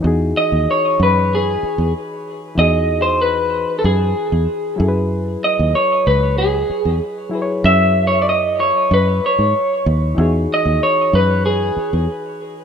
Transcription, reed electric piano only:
\new Staff \with { instrumentName = "Reed electric piano" } { \time 4/4 \key e \major \tempo 4 = 95 <e dis' fis' gis'>1 | <e dis' fis' gis'>2.~ <e dis' fis' gis'>8 <fis e' gis' a' b'>8~ | <fis e' gis' a' b'>2.~ <fis e' gis' a' b'>8 <fis e' gis' b' cis''>8~ | <fis e' gis' b' cis''>2.~ <fis e' gis' b' cis''>8 r8 |
<e dis' fis' gis'>1 | }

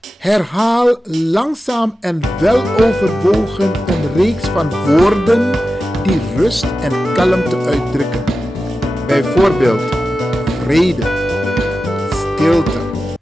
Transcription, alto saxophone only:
\new Staff \with { instrumentName = "Alto saxophone" } { \time 4/4 \key g \major \tempo 4 = 109 r1 | r8 g'16 a'16 b'8 g'4 r4. | r8 g'16 a'16 g'8 b'4 r4. | r8 g'16 a'16 b'8 fis'4 r4. |
r8 e'16 d'16 fis'8 a'2 r8 | b'8. b'8. a'8 g'8 g'4 r8 | }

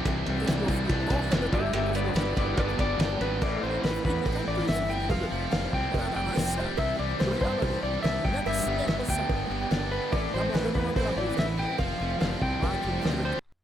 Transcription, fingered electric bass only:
\new Staff \with { instrumentName = "Fingered electric bass" } { \clef bass \time 4/4 \key a \minor \tempo 4 = 143 c,8 c,8 c,8 c,8 c,8 c,8 f,,8 g,,8 | g,,4 g,,8 g,,8 g,,8 g,,8 g,,8 gis,,8 | a,,8 a,,8 a,,8 e,8 a,,8 a,,8 g,,4 | f,,8 f,,8 f,,8 c,8 f,,8 f,,8 f,,4 |
c,8 c,8 c,8 g,8 c,8 c,8 c,8 g,,8 | g,,8 g,,8 g,,8 d,8 g,,8 g,,8 g,,4 | a,,8 a,,8 a,,8 e,8 a,,8 a,,8 a,,4 | f,,8 f,,8 f,,8 c,8 f,,8 f,,8 d,4 | }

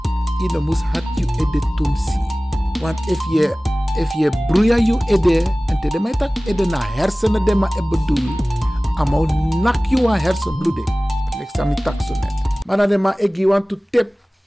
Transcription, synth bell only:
\new Staff \with { instrumentName = "Synth bell" } { \time 4/4 \key c \dorian \tempo 4 = 133 bes''8 c'''8 bes''8 a''8. bes''8 a''16 c'''8 bes''8 | a''8 g''8 bes''8 a''4 bes''8 c'''4 | g''8 a''8 g''8 f''8 r8 g''8 a''8 bes''8 | a''8 g''8 bes''8 a''4 bes''8 c'''4 |
bes''8 c'''8 bes''8 a''8. bes''8 a''16 c'''8 bes''8 | a''8 g''8 bes''8 a''4 bes''8 c'''4 | g''8 a''8 g''8 f''8 r8 g''8 a''8 bes''8 | }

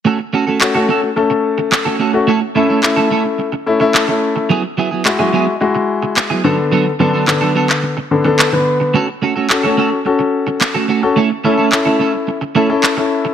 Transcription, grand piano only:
\new Staff \with { instrumentName = "Grand piano" } { \time 4/4 \key fis \minor \tempo 4 = 108 << { r1 | r2. a''4 | r1 | r1 |
r1 | r1 | } \\ { r4 <a cis' fis'>16 <a cis' fis'>8 r16 <a cis' a'>4~ <a cis' a'>16 r8 <a cis' fis'>16 | r8 <a cis' e'>8 <a cis' e'>4~ <a cis' e'>16 r16 <a cis' e'>16 <a cis' e'>8 <a cis' e'>8. | r4 <gis e' fis'>16 <gis e' fis'>8 r16 <gis e' fis'>4~ <gis e' fis'>16 r16 <d b d' a'>8~ | <d b d' a'>16 r16 <d b d' a'>8 <d b d' a'>4~ <d b d' a'>16 r16 <d b d' a'>16 <d b d' a'>8 <d b d' b'>8. |
r4 <cis' fis' a'>16 <cis' fis' a'>8 r16 <cis' fis' a'>4~ <cis' fis' a'>16 r8 <cis' fis' a'>16 | r8 <cis' e' a'>8 <cis' e' a'>4~ <cis' e' a'>16 r16 <cis' e' a'>16 <cis' e' a'>8 <cis' e' a'>8. | } >> }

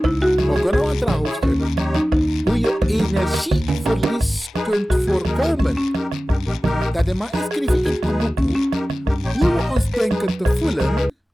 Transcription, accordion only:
\new Staff \with { instrumentName = "Accordion" } { \time 4/4 \key gis \minor \tempo 4 = 173 << { r1 | r1 | r1 | r1 |
r1 | r1 | r2 r8 g''8 dis''4 | r1 | } \\ { r8 <e' gis' e''>8 <e' gis' cis''>8 r4. <e' gis' cis''>8 <e' gis' cis''>8 | r8 <dis' g' ais'>8 <dis' g' cis''>8 r4. <dis' g' ais'>8 <dis' g' cis''>8 | r8 <dis' g' ais'>8 <dis' g' ais'>8 r4. <dis' g' ais'>8 <dis' g' ais'>8 | r4 <dis' gis' b'>8 r8 <dis' gis' b'>8 <dis' gis' b'>8 <dis' gis' ais'>8 r8 |
r4 <dis' g' ais'>8 r8 <dis' g' ais'>8 <dis' g' ais'>8 <dis' g' ais'>8 r8 | r4 <dis' gis' b'>8 r8 <dis' gis' b'>8 <dis' gis' b'>8 <dis' gis' b'>8 r8 | r4 <dis' g' ais'>8 r8 <dis' g' ais'>8 <dis' g' cis''>8 <dis' g' ais'>8 r8 | r4 <dis' gis' b'>8 r8 <dis' gis' b'>8 <dis' gis' b'>8 <dis' gis' ais'>8 r8 | } >> }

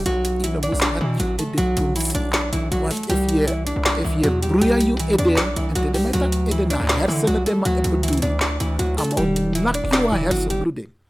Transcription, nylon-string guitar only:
\new Staff \with { instrumentName = "Nylon-string guitar" } { \time 4/4 \key c \lydian \tempo 4 = 158 <fis fis'>4 <e e'>8 <d' d''>8 <d' d''>8 <e e'>8 <fis fis'>8 <a a'>8 | <fis fis'>4 <e e'>8 <d' d''>8 <d' d''>8 <e e'>8 <fis fis'>8 <a a'>8 | <g g'>4 <e e'>8 <d' d''>8 <d' d''>8 <e e'>8 <fis fis'>8 <g g'>8 | <g g'>4 <e e'>8 <d' d''>8 <d' d''>8 <e e'>8 <fis fis'>8 <g g'>8 |
<fis fis'>4 <e e'>8 <d' d''>8 <d' d''>8 <e e'>8 <fis fis'>8 <a a'>8 | <fis fis'>4 <e e'>8 <d' d''>8 <d' d''>8 <e e'>8 <fis fis'>8 <a a'>8 | <g g'>4 <e e'>8 <d' d''>8 <d' d''>8 <e e'>8 <fis fis'>8 <g g'>8 | }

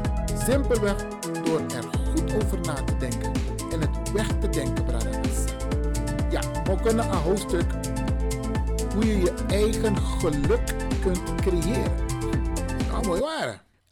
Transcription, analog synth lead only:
\new Staff \with { instrumentName = "Analog synth lead" } { \time 4/4 \key a \minor \tempo 4 = 127 gis2~ gis8 e4. | c'2 c'4. e'8~ | e'2~ e'8 c'4. | d'2 d'4. c'8~ |
c'2~ c'8 b4. | c'2 c'4. e'8~ | e'2~ e'8 c'4. | }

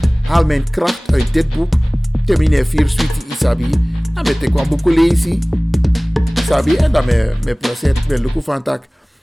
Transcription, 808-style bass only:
\new Staff \with { instrumentName = "808-style bass" } { \clef bass \time 4/4 \key c \mixolydian \tempo 4 = 142 d,,8. d,,4 r8. d,,4. | d,,8 d,,8 d,,8 c,,16 d,,8. d,,4 r8 | a,,8. a,,4.~ a,,16 a,,8. g,,8. | a,,8 a,,8 a,,8 a,,16 a,,8. a,,4 e,16 a,,16 |
d,,8. d,,4 r8. d,,4. | }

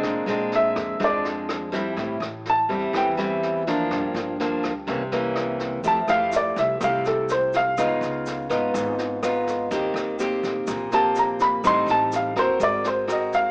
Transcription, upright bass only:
\new Staff \with { instrumentName = "Upright bass" } { \clef bass \time 4/4 \key a \phrygian \tempo 4 = 124 bes,,8 bes,,4 f,8 f,2 | a,,8 a,,4 e,8 e,2 | g,,8 g,,4 d,8 c,2 | f,8 f,4 c,8 c,2 |
cis,8 cis,4 gis,,8 gis,,2 | ees,8 ees,4 bes,,8 bes,,2 | a,,8 a,,4 ees,8 gis,,2 | }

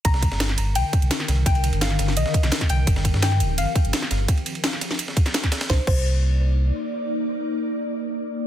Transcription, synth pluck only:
\new Staff \with { instrumentName = "Synth pluck" } { \time 4/4 \key c \minor \tempo 4 = 170 bes''2 g''2 | g''4 f''4 ees''4. g''8~ | g''4 g''4 f''2~ | f''4 r2. |
c''8 c''2.~ c''8~ | c''1 | }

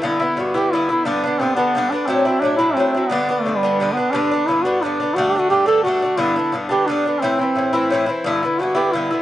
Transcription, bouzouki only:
\new Staff \with { instrumentName = "Bouzouki" } { \time 6/8 \key g \major \tempo 4. = 117 <g, d b e'>8 <d b e'>8 <g, d b e'>8 <g, d b e'>8 <g, d b e'>8 <d b e'>8 | <g, d b d'>8 <d b d'>8 <g, d b d'>8 <g, d b d'>8 <g, d b d'>8 <d b d'>8 | <a, fis d' e'>8 <fis d' e'>8 <a, fis d' e'>8 <a, fis d' e'>8 <a, fis d' e'>8 <fis d' e'>8 | <g, d b d'>8 <d b d'>8 <g, d b d'>8 <g, d b d'>8 <g, d b d'>8 <d b d'>8 |
<g, d b d'>8 <d b d'>8 <g, d b d'>8 <g, d b d'>8 <g, d b d'>8 <d b d'>8 | <g, d a d'>8 <d a d'>8 <g, d a d'>8 <g, d a d'>8 <g, d a d'>8 <d a d'>8 | <g, d b d'>8 <d b d'>8 <g, d b d'>8 <g, d b d'>8 <g, d b d'>8 <d b d'>8 | <a, e c' e'>8 <e c' e'>8 <a, e c' e'>8 <a, e c' e'>8 <a, e c' e'>8 <e c' e'>8 |
<g, d b e'>8 <d b e'>8 <g, d b e'>8 <g, d b e'>8 <g, d b e'>8 <d b e'>8 | }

